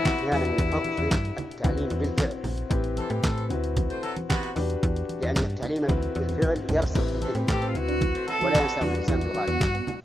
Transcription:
Already playing: C4 E4 F#4 B4
0.05 C3 B3 F#4, kick, snare, clap, closed hi-hat, muted conga, high conga
0.19 closed hi-hat
0.31 E2 D4 E4 F#4 G4 B4, open hi-hat, muted conga, low conga
0.45 closed hi-hat
0.58 E2, kick, closed hi-hat, muted conga
0.72 closed hi-hat
0.84 closed hi-hat, high conga
0.97 E2, closed hi-hat
1.11 G2, kick, snare, clap, closed hi-hat, muted conga, high conga
1.25 closed hi-hat
1.38 closed hi-hat, low conga
1.51 closed hi-hat
1.63 D2 C4 E4 F#4 B4, kick, closed hi-hat, muted conga, high conga, low conga
1.78 closed hi-hat
1.90 E2, closed hi-hat
2.04 closed hi-hat, high conga
2.18 kick, snare, clap, closed hi-hat, muted conga, high conga
2.31 closed hi-hat
2.44 A#1, open hi-hat, low conga
2.58 closed hi-hat
2.70 A1 C4 E4 G4 B4, kick, closed hi-hat
2.84 closed hi-hat
2.97 E3 C4 A4, closed hi-hat, muted conga, high conga
3.10 A2 E3 C4 G4, closed hi-hat
3.23 A2 E3 C4 A4, kick, snare, clap, closed hi-hat, high conga
3.38 closed hi-hat
3.49 D2 C4 E4 F#4 B4, closed hi-hat, low conga
3.64 closed hi-hat
3.77 kick, closed hi-hat, muted conga, high conga, low conga
3.90 A3 F#4 C5, closed hi-hat
4.03 F#3 E4 A4, closed hi-hat, muted conga
4.16 closed hi-hat, high conga
4.30 C3 B3 F#4, kick, snare, clap, closed hi-hat, muted conga, high conga
4.43 closed hi-hat
4.55 E2 D4 F#4 G4 B4, open hi-hat, low conga
4.70 closed hi-hat
4.83 E2, kick, closed hi-hat
4.96 closed hi-hat
5.09 closed hi-hat, high conga
5.23 E2, closed hi-hat
5.35 G2, kick, snare, clap, closed hi-hat, muted conga, high conga
5.50 closed hi-hat
5.62 closed hi-hat, muted conga, low conga
5.76 closed hi-hat
5.88 D2 C4 E4 F#4 B4, kick, closed hi-hat, muted conga, high conga, low conga
6.03 closed hi-hat
6.15 E2, closed hi-hat, muted conga
6.29 closed hi-hat, high conga
6.42 kick, closed hi-hat, high tom, muted conga, high conga
6.56 closed hi-hat, mid tom
6.69 A#1, closed hi-hat, mid tom, muted conga, low conga
6.82 closed hi-hat, floor tom
6.94 A1 A3 C4 E4 G4 B4, kick, crash
7.08 closed hi-hat
7.21 E3 C4 A4, muted clean electric guitar stroke, closed hi-hat, muted conga, high conga
7.35 A2 E3 C4 G4, closed hi-hat
7.47 A2 E3 C4 G4 A4, kick, snare, clap, closed hi-hat, high conga
7.62 C4, closed hi-hat
7.69 F4
7.74 D2 C4 E4 F#4 B4, muted clean electric guitar stroke, closed hi-hat, muted conga, low conga
7.88 D4, closed hi-hat
8.01 E4, kick, closed hi-hat, muted conga, high conga, low conga
8.14 A3 F#4 C5, closed hi-hat
8.28 F#3 E4 A4, muted clean electric guitar stroke, closed hi-hat, muted conga
8.41 E4, closed hi-hat, high conga
8.55 C3 B3 F#4, kick, snare, clap, closed hi-hat, high conga
8.68 closed hi-hat
8.80 E2 G3 D4 F#4 B4, open hi-hat, muted conga, low conga
8.95 closed hi-hat
9.08 E2 E4 F#4, kick, closed hi-hat, muted conga
9.21 closed hi-hat
9.34 muted clean electric guitar stroke, closed hi-hat, muted conga, high conga
9.48 E2 B3, closed hi-hat
9.60 G2, kick, snare, clap, closed hi-hat, muted conga, high conga
9.74 B3, closed hi-hat
9.87 muted clean electric guitar stroke, closed hi-hat, low conga

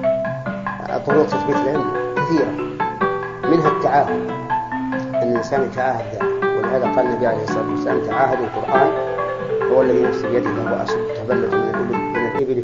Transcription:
Already playing: C2 C5
0.03 E5, calabash thump
0.25 C3, calabash click
0.35 calabash click
0.46 G1 G3 D5, calabash thump
0.67 calabash click
0.88 D5
0.99 calabash thump
1.10 D2 G3 B4, calabash click
1.21 calabash click
1.32 D4
1.42 calabash click
1.52 D4 C5, calabash thump, calabash click
1.74 D2 F#4
1.85 calabash click
1.94 B4, calabash click
2.06 calabash thump
2.16 D3 B4
2.37 D2 D4, calabash click
2.58 F#4, calabash thump
2.80 D2 A4, calabash click
2.91 calabash click
3.01 E2 E3 G4 B4, calabash thump, calabash click
3.23 calabash click
3.34 calabash click
3.43 F#4 B4, calabash click
3.55 calabash thump
3.65 B1 E3 E4 G4, calabash click
3.87 calabash click
4.07 B3 A4, calabash click
4.29 C2 E4, calabash click
4.50 A5, calabash click
4.61 calabash thump, calabash click
4.72 C4
4.92 C2 C5, calabash click
5.04 calabash click
5.14 E5, calabash thump
5.35 A1, calabash click
5.56 G1 G3, calabash thump, calabash click
5.78 calabash click
5.99 D5
6.10 calabash thump
6.20 G1 G4, calabash click
6.32 calabash click
6.42 G4, calabash click
6.63 G3, calabash thump, calabash click
6.84 D2 D4 A4, calabash click
7.06 calabash click
7.17 calabash thump
7.26 A1 D3, calabash click
7.48 A1 D4 F#4, calabash click
7.69 D4, calabash thump
7.90 A1 A4, calabash click
8.11 E2 E3 E4, calabash thump, calabash click
8.32 G5, calabash click
8.43 F#5
8.54 G5
8.64 A4 F#5, calabash thump
8.75 E2 E4 G4 E5, calabash click
8.85 D5, calabash click
8.96 C5, calabash click
9.07 B4
9.18 E3 D5, calabash thump, calabash click
9.28 C5
9.39 C2 B4, calabash click
9.49 A4
9.61 G4, calabash click
9.71 A4, calabash thump
9.82 G2 C4 B4, calabash click
9.92 A4, calabash click
10.03 G2 G4, calabash click
10.14 F#4
10.24 E4 C5, calabash thump
10.34 D4
10.45 G2 E4, calabash click
10.56 F#4
10.66 G1 G3, calabash thump, calabash click
10.88 A4, calabash click
11.09 D5
11.21 calabash thump
11.31 G1 G4, calabash click
11.42 calabash click
11.52 G4
11.74 G3, calabash thump, calabash click
11.93 D2 D4 A4, calabash click
12.15 B4, calabash click
12.27 calabash thump
12.35 A4

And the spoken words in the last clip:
طرق تثبيت العلم كثيرة. منها التعاهد. أن الإنسان يتعاهد ولهذا قال النبي عليه الصلاة والسلام تعاهدوا القرآن هو الذي نفسي بيده له أشد تبلة من الإبل من الإبل